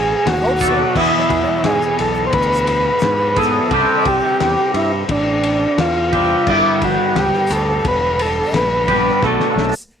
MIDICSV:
0, 0, Header, 1, 5, 480
1, 0, Start_track
1, 0, Tempo, 688863
1, 669, Time_signature, 4, 2, 24, 8
1, 6798, End_track
2, 0, Start_track
2, 0, Title_t, "Transistor combo organ"
2, 0, Program_c, 0, 18
2, 0, Note_on_c, 0, 68, 91
2, 190, Note_on_c, 0, 66, 102
2, 199, Note_off_c, 0, 68, 0
2, 673, Note_on_c, 0, 64, 96
2, 684, Note_off_c, 0, 66, 0
2, 1153, Note_on_c, 0, 68, 94
2, 1165, Note_off_c, 0, 64, 0
2, 1374, Note_off_c, 0, 68, 0
2, 1398, Note_on_c, 0, 69, 97
2, 1571, Note_off_c, 0, 69, 0
2, 1580, Note_on_c, 0, 72, 75
2, 1629, Note_off_c, 0, 72, 0
2, 1629, Note_on_c, 0, 71, 114
2, 1861, Note_off_c, 0, 71, 0
2, 1869, Note_on_c, 0, 71, 113
2, 2354, Note_on_c, 0, 69, 113
2, 2363, Note_off_c, 0, 71, 0
2, 2838, Note_on_c, 0, 67, 97
2, 2846, Note_off_c, 0, 69, 0
2, 3285, Note_off_c, 0, 67, 0
2, 3320, Note_on_c, 0, 64, 91
2, 3426, Note_off_c, 0, 64, 0
2, 3563, Note_on_c, 0, 62, 98
2, 4042, Note_on_c, 0, 65, 91
2, 4050, Note_off_c, 0, 62, 0
2, 4528, Note_on_c, 0, 64, 105
2, 4529, Note_off_c, 0, 65, 0
2, 4765, Note_off_c, 0, 64, 0
2, 4770, Note_on_c, 0, 66, 88
2, 5006, Note_off_c, 0, 66, 0
2, 5007, Note_on_c, 0, 67, 95
2, 5242, Note_on_c, 0, 69, 90
2, 5244, Note_off_c, 0, 67, 0
2, 5481, Note_off_c, 0, 69, 0
2, 5490, Note_on_c, 0, 71, 101
2, 5725, Note_off_c, 0, 71, 0
2, 5726, Note_on_c, 0, 69, 92
2, 5940, Note_off_c, 0, 69, 0
2, 5963, Note_on_c, 0, 71, 97
2, 6439, Note_on_c, 0, 69, 94
2, 6449, Note_off_c, 0, 71, 0
2, 6798, Note_off_c, 0, 69, 0
2, 6798, End_track
3, 0, Start_track
3, 0, Title_t, "Clean electric guitar"
3, 0, Program_c, 1, 27
3, 0, Note_on_c, 1, 47, 92
3, 0, Note_on_c, 1, 54, 94
3, 0, Note_on_c, 1, 57, 97
3, 0, Note_on_c, 1, 62, 105
3, 0, Note_on_c, 1, 69, 108
3, 411, Note_off_c, 1, 47, 0
3, 415, Note_off_c, 1, 54, 0
3, 417, Note_off_c, 1, 57, 0
3, 417, Note_off_c, 1, 69, 0
3, 419, Note_off_c, 1, 62, 0
3, 425, Note_on_c, 1, 69, 86
3, 432, Note_on_c, 1, 62, 70
3, 436, Note_on_c, 1, 57, 76
3, 441, Note_on_c, 1, 54, 74
3, 448, Note_on_c, 1, 47, 74
3, 653, Note_off_c, 1, 69, 0
3, 656, Note_off_c, 1, 62, 0
3, 658, Note_off_c, 1, 57, 0
3, 661, Note_off_c, 1, 54, 0
3, 664, Note_off_c, 1, 47, 0
3, 664, Note_on_c, 1, 40, 88
3, 671, Note_on_c, 1, 47, 97
3, 676, Note_on_c, 1, 52, 97
3, 680, Note_on_c, 1, 59, 104
3, 685, Note_on_c, 1, 64, 102
3, 687, Note_on_c, 1, 68, 100
3, 2332, Note_off_c, 1, 40, 0
3, 2335, Note_off_c, 1, 47, 0
3, 2338, Note_off_c, 1, 52, 0
3, 2338, Note_off_c, 1, 68, 0
3, 2339, Note_off_c, 1, 59, 0
3, 2342, Note_off_c, 1, 64, 0
3, 2347, Note_on_c, 1, 68, 81
3, 2350, Note_on_c, 1, 64, 78
3, 2357, Note_on_c, 1, 59, 79
3, 2360, Note_on_c, 1, 52, 84
3, 2363, Note_on_c, 1, 47, 67
3, 2366, Note_on_c, 1, 40, 67
3, 2573, Note_off_c, 1, 68, 0
3, 2575, Note_off_c, 1, 64, 0
3, 2578, Note_off_c, 1, 59, 0
3, 2580, Note_off_c, 1, 52, 0
3, 2581, Note_off_c, 1, 47, 0
3, 2583, Note_off_c, 1, 40, 0
3, 2584, Note_on_c, 1, 48, 90
3, 2591, Note_on_c, 1, 55, 99
3, 2596, Note_on_c, 1, 60, 98
3, 2601, Note_on_c, 1, 62, 97
3, 2607, Note_on_c, 1, 67, 105
3, 4251, Note_off_c, 1, 48, 0
3, 4255, Note_off_c, 1, 55, 0
3, 4257, Note_off_c, 1, 60, 0
3, 4260, Note_off_c, 1, 67, 0
3, 4268, Note_on_c, 1, 67, 94
3, 4273, Note_off_c, 1, 62, 0
3, 4276, Note_on_c, 1, 62, 84
3, 4281, Note_on_c, 1, 60, 77
3, 4287, Note_on_c, 1, 55, 73
3, 4290, Note_on_c, 1, 48, 76
3, 4493, Note_off_c, 1, 67, 0
3, 4500, Note_off_c, 1, 60, 0
3, 4503, Note_off_c, 1, 55, 0
3, 4505, Note_off_c, 1, 48, 0
3, 4505, Note_on_c, 1, 43, 92
3, 4513, Note_on_c, 1, 50, 84
3, 4516, Note_on_c, 1, 55, 106
3, 4520, Note_on_c, 1, 59, 95
3, 4522, Note_off_c, 1, 62, 0
3, 4525, Note_on_c, 1, 62, 106
3, 4527, Note_on_c, 1, 67, 114
3, 6171, Note_off_c, 1, 43, 0
3, 6175, Note_off_c, 1, 50, 0
3, 6177, Note_off_c, 1, 55, 0
3, 6178, Note_off_c, 1, 67, 0
3, 6181, Note_off_c, 1, 62, 0
3, 6187, Note_on_c, 1, 67, 90
3, 6192, Note_on_c, 1, 62, 77
3, 6195, Note_off_c, 1, 59, 0
3, 6197, Note_on_c, 1, 59, 79
3, 6201, Note_on_c, 1, 55, 79
3, 6205, Note_on_c, 1, 50, 69
3, 6208, Note_on_c, 1, 43, 77
3, 6412, Note_off_c, 1, 67, 0
3, 6415, Note_off_c, 1, 62, 0
3, 6420, Note_off_c, 1, 55, 0
3, 6422, Note_off_c, 1, 50, 0
3, 6423, Note_off_c, 1, 43, 0
3, 6426, Note_on_c, 1, 47, 98
3, 6434, Note_on_c, 1, 54, 104
3, 6436, Note_off_c, 1, 59, 0
3, 6439, Note_on_c, 1, 57, 106
3, 6443, Note_on_c, 1, 62, 107
3, 6447, Note_on_c, 1, 69, 97
3, 6798, Note_off_c, 1, 47, 0
3, 6798, Note_off_c, 1, 54, 0
3, 6798, Note_off_c, 1, 57, 0
3, 6798, Note_off_c, 1, 62, 0
3, 6798, Note_off_c, 1, 69, 0
3, 6798, End_track
4, 0, Start_track
4, 0, Title_t, "Picked electric bass"
4, 0, Program_c, 2, 34
4, 0, Note_on_c, 2, 33, 103
4, 95, Note_off_c, 2, 33, 0
4, 179, Note_on_c, 2, 39, 100
4, 574, Note_off_c, 2, 39, 0
4, 665, Note_on_c, 2, 40, 106
4, 764, Note_off_c, 2, 40, 0
4, 905, Note_on_c, 2, 40, 105
4, 1004, Note_off_c, 2, 40, 0
4, 1145, Note_on_c, 2, 44, 105
4, 1244, Note_off_c, 2, 44, 0
4, 1389, Note_on_c, 2, 35, 87
4, 1584, Note_off_c, 2, 35, 0
4, 1623, Note_on_c, 2, 38, 101
4, 2016, Note_off_c, 2, 38, 0
4, 2108, Note_on_c, 2, 44, 98
4, 2498, Note_off_c, 2, 44, 0
4, 2584, Note_on_c, 2, 36, 105
4, 2683, Note_off_c, 2, 36, 0
4, 2824, Note_on_c, 2, 36, 100
4, 2923, Note_off_c, 2, 36, 0
4, 3071, Note_on_c, 2, 40, 101
4, 3167, Note_off_c, 2, 40, 0
4, 3303, Note_on_c, 2, 43, 101
4, 3500, Note_off_c, 2, 43, 0
4, 3543, Note_on_c, 2, 33, 96
4, 3936, Note_off_c, 2, 33, 0
4, 4026, Note_on_c, 2, 40, 94
4, 4417, Note_off_c, 2, 40, 0
4, 4507, Note_on_c, 2, 31, 95
4, 4605, Note_off_c, 2, 31, 0
4, 4750, Note_on_c, 2, 31, 94
4, 4846, Note_off_c, 2, 31, 0
4, 4985, Note_on_c, 2, 37, 94
4, 5084, Note_off_c, 2, 37, 0
4, 5229, Note_on_c, 2, 38, 99
4, 5423, Note_off_c, 2, 38, 0
4, 5466, Note_on_c, 2, 28, 101
4, 5857, Note_off_c, 2, 28, 0
4, 5944, Note_on_c, 2, 34, 90
4, 6336, Note_off_c, 2, 34, 0
4, 6428, Note_on_c, 2, 35, 101
4, 6525, Note_off_c, 2, 35, 0
4, 6661, Note_on_c, 2, 35, 100
4, 6761, Note_off_c, 2, 35, 0
4, 6798, End_track
5, 0, Start_track
5, 0, Title_t, "Drums"
5, 185, Note_on_c, 9, 51, 115
5, 187, Note_on_c, 9, 38, 107
5, 255, Note_off_c, 9, 51, 0
5, 257, Note_off_c, 9, 38, 0
5, 424, Note_on_c, 9, 51, 86
5, 425, Note_on_c, 9, 36, 90
5, 494, Note_off_c, 9, 51, 0
5, 495, Note_off_c, 9, 36, 0
5, 666, Note_on_c, 9, 36, 116
5, 668, Note_on_c, 9, 49, 111
5, 736, Note_off_c, 9, 36, 0
5, 738, Note_off_c, 9, 49, 0
5, 906, Note_on_c, 9, 36, 83
5, 907, Note_on_c, 9, 51, 83
5, 976, Note_off_c, 9, 36, 0
5, 977, Note_off_c, 9, 51, 0
5, 1142, Note_on_c, 9, 51, 109
5, 1144, Note_on_c, 9, 38, 118
5, 1212, Note_off_c, 9, 51, 0
5, 1213, Note_off_c, 9, 38, 0
5, 1385, Note_on_c, 9, 51, 82
5, 1454, Note_off_c, 9, 51, 0
5, 1621, Note_on_c, 9, 51, 120
5, 1625, Note_on_c, 9, 36, 116
5, 1691, Note_off_c, 9, 51, 0
5, 1695, Note_off_c, 9, 36, 0
5, 1862, Note_on_c, 9, 51, 86
5, 1932, Note_off_c, 9, 51, 0
5, 2103, Note_on_c, 9, 51, 96
5, 2105, Note_on_c, 9, 38, 115
5, 2173, Note_off_c, 9, 51, 0
5, 2174, Note_off_c, 9, 38, 0
5, 2344, Note_on_c, 9, 51, 83
5, 2346, Note_on_c, 9, 36, 99
5, 2414, Note_off_c, 9, 51, 0
5, 2416, Note_off_c, 9, 36, 0
5, 2584, Note_on_c, 9, 51, 104
5, 2587, Note_on_c, 9, 36, 108
5, 2654, Note_off_c, 9, 51, 0
5, 2657, Note_off_c, 9, 36, 0
5, 2824, Note_on_c, 9, 51, 80
5, 2827, Note_on_c, 9, 36, 85
5, 2894, Note_off_c, 9, 51, 0
5, 2897, Note_off_c, 9, 36, 0
5, 3068, Note_on_c, 9, 51, 103
5, 3070, Note_on_c, 9, 38, 111
5, 3138, Note_off_c, 9, 51, 0
5, 3140, Note_off_c, 9, 38, 0
5, 3306, Note_on_c, 9, 51, 73
5, 3375, Note_off_c, 9, 51, 0
5, 3545, Note_on_c, 9, 51, 116
5, 3548, Note_on_c, 9, 36, 123
5, 3615, Note_off_c, 9, 51, 0
5, 3618, Note_off_c, 9, 36, 0
5, 3787, Note_on_c, 9, 51, 88
5, 3857, Note_off_c, 9, 51, 0
5, 4029, Note_on_c, 9, 51, 113
5, 4031, Note_on_c, 9, 38, 119
5, 4099, Note_off_c, 9, 51, 0
5, 4100, Note_off_c, 9, 38, 0
5, 4269, Note_on_c, 9, 36, 93
5, 4269, Note_on_c, 9, 51, 89
5, 4339, Note_off_c, 9, 36, 0
5, 4339, Note_off_c, 9, 51, 0
5, 4506, Note_on_c, 9, 57, 101
5, 4509, Note_on_c, 9, 36, 123
5, 4576, Note_off_c, 9, 57, 0
5, 4579, Note_off_c, 9, 36, 0
5, 4750, Note_on_c, 9, 36, 83
5, 4750, Note_on_c, 9, 51, 87
5, 4819, Note_off_c, 9, 36, 0
5, 4819, Note_off_c, 9, 51, 0
5, 4990, Note_on_c, 9, 51, 113
5, 4991, Note_on_c, 9, 38, 123
5, 5059, Note_off_c, 9, 51, 0
5, 5061, Note_off_c, 9, 38, 0
5, 5112, Note_on_c, 9, 38, 29
5, 5182, Note_off_c, 9, 38, 0
5, 5230, Note_on_c, 9, 51, 87
5, 5300, Note_off_c, 9, 51, 0
5, 5468, Note_on_c, 9, 51, 107
5, 5470, Note_on_c, 9, 36, 125
5, 5538, Note_off_c, 9, 51, 0
5, 5539, Note_off_c, 9, 36, 0
5, 5710, Note_on_c, 9, 51, 90
5, 5779, Note_off_c, 9, 51, 0
5, 5951, Note_on_c, 9, 51, 109
5, 5952, Note_on_c, 9, 38, 111
5, 6020, Note_off_c, 9, 51, 0
5, 6022, Note_off_c, 9, 38, 0
5, 6188, Note_on_c, 9, 51, 86
5, 6189, Note_on_c, 9, 36, 92
5, 6258, Note_off_c, 9, 51, 0
5, 6259, Note_off_c, 9, 36, 0
5, 6428, Note_on_c, 9, 36, 123
5, 6429, Note_on_c, 9, 38, 72
5, 6498, Note_off_c, 9, 36, 0
5, 6499, Note_off_c, 9, 38, 0
5, 6550, Note_on_c, 9, 38, 58
5, 6619, Note_off_c, 9, 38, 0
5, 6672, Note_on_c, 9, 38, 78
5, 6742, Note_off_c, 9, 38, 0
5, 6798, End_track
0, 0, End_of_file